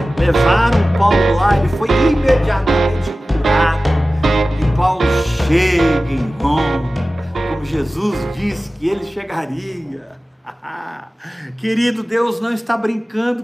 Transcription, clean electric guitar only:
0.34 0.51 F4 medium
0.34 0.51 A#4 medium
0.34 0.52 C#5 medium
0.95 muted clean electric guitar stroke soft
1.11 1.29 F4 medium
1.11 1.29 A#4 medium
1.11 1.29 C#5 medium
1.89 2.07 F4 medium
1.89 2.07 G#4 medium
1.89 2.07 C5 medium
2.67 2.84 F4 medium
2.67 2.85 G#4 medium
2.67 2.85 C5 loud
3.45 3.62 D#4 medium
3.45 3.63 G#4 medium
3.45 3.63 C5 medium
4.24 4.41 D#4 medium
4.24 4.41 G#4 medium
4.24 4.41 C5 medium
4.45 muted clean electric guitar stroke soft
5.00 5.18 F4 medium
5.00 5.18 A#4 medium
5.00 5.18 C#5 medium
5.79 5.96 F4 medium
5.79 5.96 A#4 medium
5.79 5.96 C#5 loud
6.57 6.74 F4 medium
6.57 6.74 A#4 medium
6.57 6.75 C#5 medium
7.18 muted clean electric guitar stroke soft
7.35 7.52 F4 medium
7.35 7.52 A#4 medium
7.35 7.53 C#5 medium
8.12 8.30 F4 medium
8.12 8.30 G#4 medium
8.12 8.30 C5 medium
8.90 9.08 F4 medium
8.90 9.08 G#4 medium
8.90 9.08 C5 medium
9.68 9.86 D#4 medium
9.68 9.86 G#4 medium
9.68 9.86 C5 medium
10.46 10.63 D#4 medium
10.46 10.64 G#4 medium
10.46 10.64 C5 medium
10.69 muted clean electric guitar stroke soft

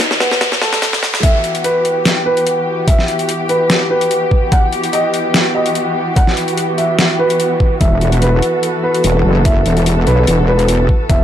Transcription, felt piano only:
0.00 0.13 D#4 medium
0.00 0.13 D#5 loud
0.20 0.49 B3 medium
0.20 0.49 B4 medium
0.62 1.16 A3 medium
0.62 1.16 A4 medium
1.23 1.52 E5 medium
1.64 2.18 B4 medium
2.26 2.80 B4 medium
2.88 3.42 E5 medium
3.49 3.78 B4 medium
3.90 4.44 B4 medium
4.52 4.80 F#5 loud
4.93 5.47 D#5 medium
5.55 6.09 D#5 medium
6.16 6.70 F#5 medium
6.78 7.06 E5 medium
7.19 7.73 B4 medium
7.81 8.09 E5 medium
8.22 8.76 B4 medium
8.83 9.37 B4 medium
9.45 9.99 E5 medium
10.07 10.35 B4 medium
10.48 11.02 B4 medium
11.10 11.24 E5 medium

